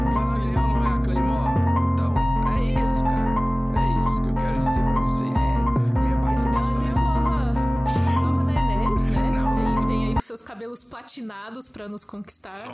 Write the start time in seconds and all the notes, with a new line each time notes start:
Already playing: A#1 C3 A#3 C4
0.06 A#5
0.16 C3 C6
0.56 A#1 C3 A#5
0.75 A#3
0.86 C6
0.96 C3
1.16 C4 A#5
1.36 C3
1.46 A5
1.56 F2 A#3
1.67 A#5
1.76 C3 C6
2.16 F1 C3 A#5
2.36 A3
2.45 C6
2.56 F1 C3
2.76 F1 C4 A#5
2.96 C3
3.05 A5
3.17 A3
3.26 A#5
3.36 C3 C6
3.76 F1 C3 A#5
3.96 A3
4.06 C6
4.16 C3
4.36 C4 A#5
4.56 C3
4.66 A5
4.76 F1 A3
4.86 A#5
4.96 C3 C6
5.35 A#1 C3 A#5
5.56 A#3
5.66 C6
5.76 A#2 C3
5.95 A#1 C4 A#5
6.16 C3
6.27 A5
6.37 A#3
6.46 A#5
6.56 C3 C6
6.96 A#1 C3 A#5
7.15 A#3
7.26 C6
7.36 C3
7.56 C4 A#5
7.76 C3
7.86 A5
7.96 F2 A#3
8.07 A#5
8.16 C3 C6
8.56 F1 C3 A#5
8.76 A3
8.86 C6
8.96 F1 C3
9.16 F1 C4 A#5
9.36 C3
9.45 A5
9.57 A3
9.66 A#5
9.76 C3 C6
10.16 F1 C3 A#5